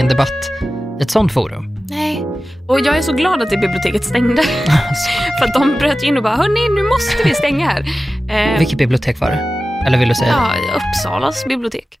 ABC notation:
X:1
M:4/4
L:1/8
Q:"Swing" 1/4=105
K:Db
V:1 name="Clarinet"
d2 z6 | z A _c e f A c e | f3 d _c E A c | B =d z6 |
g =g a b c' a e c |]
V:2 name="Grand piano"
z2 [G,B,DEF] z4 [F,_CDEA] | z2 [F,_CDEA] z4 [F,CDEA] | z3 [F,_CDEA] z4 | z4 z [F,=B,=D_FA] z2 |
[G,B,CEA]3 [G,B,CEA] z4 |]
V:3 name="Upright bass" clef=bass
E,,2 B,,2 A,,2 G,,2 | F,,2 E,,2 D,,2 (3_C,, A,,, F,,, | A,,,2 B,,, z _C,,2 D,,2 | =D,,2 _D,,2 =B,,,2 =D,,2 |
E,,2 F,,2 G,,2 A,,2 |]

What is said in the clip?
en debatt i ett sånt forum. Nej. Och jag är så glad att det biblioteket stängde. Alltså, För att de bröt in och bara, hörni nu måste vi stänga här. Eh, vilket bibliotek var det? Eller vill du säga det? ja, Uppsalas bibliotek.